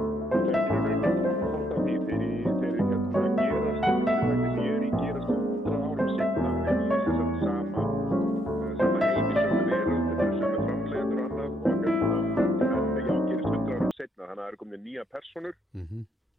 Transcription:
Already playing: D2
0.31 F3 G3 C4 D4 E4 C5
0.54 E5
0.70 A1 A2
1.03 F3 G3 C4 D4 E4 D5
1.24 C5
1.42 D2
1.77 F#3 C4 D4 D#4
2.12 A1
2.45 F#3 C4 D4 D#4
2.79 G2 B3
3.14 G3 A3 B3 F#4 C#5
3.38 E5
3.50 D2
3.83 G3 A3 F#5
3.87 B3 F#4
4.07 E5
4.22 B1 B2
4.57 A3 B3 D4
4.92 A#1
5.28 G#3 A#3 C4 D4
5.65 A1
5.99 G3 A3 C4 C5
6.20 E5
6.36 E1 E2
6.67 G3 A3 C4 D5
6.90 C#5
7.06 E2 E3
7.41 E3 G3 D4
7.76 A1 C#3
8.11 F3 G3 A3 C#4
8.46 D2
8.79 F3 G3 C4 D4 E4 C5
9.01 E5
9.16 A1
9.36 D5
9.51 F3 G3 C4 D4 E4
9.71 C5
9.86 E2
10.18 G3 D4 C5 D5
10.22 E4
10.43 C#5
10.58 A1
10.94 A3 C#4 G4
11.30 D2
11.65 F3 G3 C4 D4 E4
11.87 E4
12.01 A1
12.37 F3 G3 C4 D4 E4
12.61 C4
12.74 D2
13.09 F#3 C4 D4 D#4
13.44 A1
13.80 F#3 C4 D4 D#4

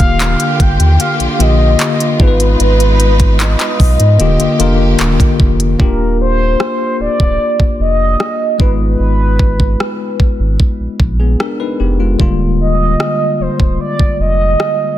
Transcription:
Already playing: D#1 D3 A#3 F4 G4 F5
0.00 kick, closed hi-hat
0.20 clap, closed hi-hat
0.40 closed hi-hat
0.60 G1 G5, kick, closed hi-hat
0.80 D#2, closed hi-hat
1.00 F5, closed hi-hat
1.20 A#1, closed hi-hat
1.34 F5
1.39 A#1 D3 A#3 F4 G4 D#5, closed hi-hat
1.79 clap, closed hi-hat
2.00 closed hi-hat
2.19 G#1 G#3 B3 D#4 F4 G#4 B4, kick
2.28 B4
2.40 closed hi-hat
2.60 G#1 B4, closed hi-hat
2.80 closed hi-hat
3.00 closed hi-hat
3.20 kick, closed hi-hat
3.40 D#5, clap, closed hi-hat
3.59 clap, closed hi-hat
3.80 B1, kick, open hi-hat
4.00 G#2, closed hi-hat
4.19 D#1 D3 A#3 F4 G4, closed hi-hat
4.40 F1, closed hi-hat
4.59 F1 D3 A#3 F4 A#4, closed hi-hat
4.99 D#1, clap, closed hi-hat
5.20 kick, closed hi-hat
5.40 F1, kick
5.60 closed hi-hat
5.79 D#1 A#3 D4 F4 G4 A#4, kick
6.21 C5
6.60 cross-stick
7.00 D1 D5
7.20 D1, kick
7.60 F1, kick
7.80 F1 D#5
8.20 cross-stick
8.58 G#1 G#3 B3 D#4 F4 B4, kick
8.82 B4
9.00 G#1
9.39 kick
9.60 kick
9.80 cross-stick
10.20 G#1, kick
10.40 G#1
10.60 kick
10.80 A#1
11.00 A#1, kick
11.20 B3 G#4
11.40 D4 A#4, cross-stick
11.60 D#4 B4
11.80 F1 B3 G4
12.00 G#3 F4
12.19 D#1 D3 G3 A#3 F4, kick
12.61 D#5
13.00 cross-stick
13.40 D1 C5
13.60 D1, kick
13.81 D5
13.99 F1, kick
14.20 F1 D#5
14.60 cross-stick

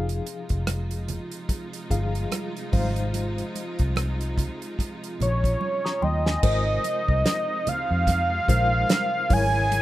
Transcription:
Already playing: F1 C3 F3 G#3 D#4 F4 G#4 F5
0.09 closed hi-hat
0.27 closed hi-hat
0.49 F1, kick, closed hi-hat
0.67 cross-stick, closed hi-hat, high conga
0.91 closed hi-hat
1.08 closed hi-hat, low conga
1.32 closed hi-hat
1.49 kick, cross-stick, closed hi-hat, muted conga
1.73 closed hi-hat
1.90 G1 F3 D#4 G#4 F5, kick, closed hi-hat
2.15 closed hi-hat
2.31 cross-stick, closed hi-hat, high conga
2.57 closed hi-hat
2.72 G#1 G#3 D#4 C5 F5, kick, open hi-hat, high conga
2.96 closed hi-hat
3.14 closed hi-hat, muted conga
3.38 closed hi-hat
3.56 closed hi-hat, muted conga
3.79 C2, kick, closed hi-hat
3.96 cross-stick, closed hi-hat, high conga
4.21 closed hi-hat
4.38 kick, closed hi-hat, low conga
4.62 closed hi-hat
4.79 kick, cross-stick, closed hi-hat, muted conga
5.04 closed hi-hat
5.20 A#1 C#5, closed hi-hat, low conga
5.44 kick, closed hi-hat
5.61 high conga
5.85 A#5 D#6, snare
6.02 D#2 D#5 G5 C6, high conga
6.26 D#5 G#5, snare
6.43 G#1 C3 F3 G#3 D#4 F4 A#4 C5, kick, crash, muted conga
6.84 closed hi-hat, muted conga
7.08 C2, kick
7.26 snare, closed hi-hat, high conga
7.67 F5, muted fingered electric bass stroke, closed hi-hat, low conga
7.91 F2
8.07 kick, snare, closed hi-hat, muted conga
8.48 A#1 G#3 F4 A#4 C5, kick, closed hi-hat, low conga
8.89 snare, closed hi-hat, high conga
9.29 G#1 C#3 E3 E4 A#4 C#5 G#5, kick, open hi-hat, high conga
9.72 closed hi-hat, muted conga

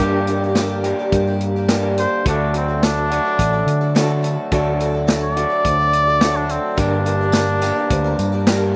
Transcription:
Already playing: G4
0.00 G2 D3 G3 A#3 D4 G4 A#4
0.27 G3 A#3 D4 G4 A#4, closed hi-hat
0.44 G3 A#3 D4 G4
0.55 G2 D3 G3 A#3 D4 G4 A#4, snare, closed hi-hat
0.84 G2 D3 G3 A#3 D4 G4, closed hi-hat
0.99 G3 A#3 D4 G4
1.11 G2 G3 A#3 D4 G4 A#4, kick, closed hi-hat
1.27 G3 A#3 D4 G4
1.41 closed hi-hat
1.56 G3 A#3 D4 G4
1.69 G2 D3 G3 A#3 D4 G4 A#4, snare, closed hi-hat
1.98 G3 A#3 D4 C5, closed hi-hat
2.02 G4
2.25 D2 D3 F#3 A3 D4 F#4 A4, kick, closed hi-hat
2.29 F#4 A4
2.54 A3 C4 D4 F#4 A4, closed hi-hat
2.68 D4 F#4 A4
2.81 D3 A3 D4 F#4 A4, snare, closed hi-hat
3.11 D3 F#3 A3 D4 F#4 A4, closed hi-hat
3.25 D4 F#4 A4
3.39 A1 A3 D4 F#4 A4, kick, closed hi-hat
3.53 D4 F#4 A4
3.66 D3, closed hi-hat
3.81 D4 F#4 A4
3.95 D3 F#3 A3 D4 F#4 A4, snare, closed hi-hat
4.09 D4 F#4 A4
4.22 A3 D4 F#4 A4, closed hi-hat
4.51 D2 D3 F#3 A3 D4 F#4 A4, kick, closed hi-hat
4.80 A3 D4 F#4 A4, closed hi-hat
4.95 D4 F#4 A4
5.07 D3 A3 D4 F#4 A4, snare, closed hi-hat
5.23 D5
5.36 D3 F#3 A3 D4 F#4 A4, closed hi-hat
5.50 D4 F#4 A4
5.64 D2 A3 D4 F#4 A4 C5, kick, closed hi-hat
5.79 D4 F#4 A4
5.93 closed hi-hat
6.07 D4 F#4 A4
6.21 D3 F#3 A3 D4 F#4 A4, snare, closed hi-hat
6.36 D4 F#4 A4
6.49 A3 C4 D4 F#4 A4, closed hi-hat
6.77 G1 G2 D3 G3 A#3 D4 G4 A#4, kick, closed hi-hat, tambourine
7.05 G3 A#3 D4 G4 A#4, closed hi-hat, tambourine
7.21 G3 A#3 D4 A#4
7.32 G2 D3 G3 D4 G4 A#4, snare, closed hi-hat, tambourine
7.37 A#3 D4 A#4
7.62 G2 D3 G3 A#3 D4 G4 A#4, closed hi-hat, tambourine
7.76 G3 A#3 D4 A#4
7.90 D2 G3 A#3 D4 G4 A#4 C5, kick, closed hi-hat, tambourine
8.04 G3 A#3 D4 A#4
8.18 G2, closed hi-hat, tambourine
8.32 G3 A#3 D4 A#4
8.47 G2 D3 G3 A#3 D4 G4 A#4, snare, closed hi-hat, tambourine
8.60 G3 A#3 D4 A#4

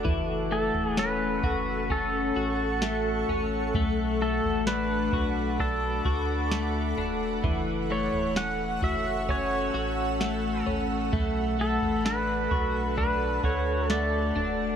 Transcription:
Already playing: A3 D4 F#4
0.04 F#1 E3 A4 F#5 C#6 E6, kick, floor tom
0.51 A3 A4
0.74 E1, floor tom
0.87 G#4
0.97 C#4 B4, snare
1.43 F#1 F#4, kick, floor tom
1.90 C#4 A4 F#6, kick
2.36 A1 F#4
2.82 A3, snare
3.28 A1 C#4, floor tom
3.74 B1 A3 B5 D6, kick, floor tom
4.21 A3 A4
4.44 A1, floor tom
4.67 D4 B4, snare
5.13 B1 F#4, kick, floor tom
5.60 D4 A4, kick
6.05 D2 F#4, kick
6.51 A3, snare
6.97 E1 D4, floor tom
7.44 F#1 E3 A4 C#6 E6, kick, floor tom
7.90 A3 C#5
8.13 E1, floor tom
8.36 C#4 F#5, snare
8.82 F#1 F#4 E5, kick, floor tom
9.29 C#4 C#5 B5, kick
9.74 A1 F#4
10.20 A3, snare
10.66 A1 C#4, floor tom
11.13 B1 A3 B5, kick, floor tom
11.59 A3 A4
11.82 A1, floor tom
12.05 D4 B4, snare
12.51 B1 F#4, kick, floor tom
12.97 D4 B4 A5, kick, floor tom
13.44 D2 F#4 C#5, kick
13.89 A3 A4 D5, snare
14.36 E1 D4, floor tom

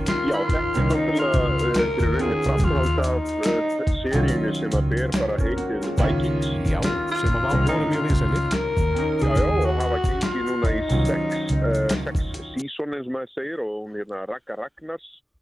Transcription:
Already playing: D#3 A#3 C#4 F4
0.06 F4, finger snap, snare, closed hi-hat, shaker
0.32 F4, shaker
0.49 muted fingered electric bass stroke, kick, closed hi-hat
0.74 C2 D#3 A#3 C#4 D#4, closed hi-hat, shaker
0.90 closed hi-hat, shaker
0.94 D#4
1.16 F4, closed hi-hat, shaker
1.32 C#2, kick, closed hi-hat, shaker
1.59 closed hi-hat, shaker
1.74 finger snap, muted fingered electric bass stroke, snare, closed hi-hat, shaker
1.79 A#4
1.99 D#2, kick, closed hi-hat, shaker
2.17 D#3 A#3 C#4 F4 G#4, closed hi-hat
2.42 C#2, closed hi-hat, shaker
2.58 D#2, kick, closed hi-hat, shaker
2.64 F4
2.83 closed hi-hat, shaker
2.99 D4, shaker
3.04 D#4, closed hi-hat
3.26 closed hi-hat, shaker
3.43 finger snap, snare, closed hi-hat, shaker
3.70 shaker
3.87 muted fingered electric bass stroke, kick, closed hi-hat
4.12 C2 D#3 F#3 C#4 F4, closed hi-hat, shaker
4.28 closed hi-hat, shaker
4.54 closed hi-hat, shaker
4.71 C#2, closed hi-hat, shaker
4.97 closed hi-hat, shaker
5.12 F4 C#5, finger snap, snare, closed hi-hat, shaker
5.39 C#4 A#4, kick, shaker
5.57 A#3 F#4, closed hi-hat
5.82 G#3 F4, snare, closed hi-hat, shaker
5.97 C#2 D#3 A#3, kick, closed hi-hat, shaker
6.01 C#4 E4
6.09 F4
6.23 shaker
6.42 closed hi-hat, shaker
6.65 kick, closed hi-hat, shaker
6.82 F4, finger snap, snare, closed hi-hat, shaker
7.08 F4, shaker
7.25 muted fingered electric bass stroke, kick, closed hi-hat
7.50 C2 D#3 A#3 C#4, closed hi-hat, shaker
7.54 D#4
7.67 D#4, closed hi-hat, shaker
7.91 F4, closed hi-hat, shaker
8.08 C#2, kick, closed hi-hat, shaker
8.35 closed hi-hat, shaker
8.51 A#4, finger snap, muted fingered electric bass stroke, snare, closed hi-hat, shaker
8.77 D#2, kick, closed hi-hat, shaker
8.95 D#3 A#3 C#4 D#4, closed hi-hat
9.19 C#2 G#4, closed hi-hat, shaker
9.35 D#2, kick, closed hi-hat, shaker
9.61 F#4, shaker
9.80 closed hi-hat, shaker
10.04 kick, closed hi-hat, shaker
10.21 F4, finger snap, snare, closed hi-hat, shaker
10.47 shaker
10.64 D#4, muted fingered electric bass stroke, kick, closed hi-hat
10.89 C2 D#3 F#3 C#4 F4, closed hi-hat, shaker
11.05 closed hi-hat, shaker
11.30 closed hi-hat, shaker
11.48 C#2, closed hi-hat, shaker
11.74 closed hi-hat, shaker
11.89 finger snap, snare, closed hi-hat, shaker
12.15 kick, closed hi-hat, shaker
12.34 closed hi-hat
12.58 shaker

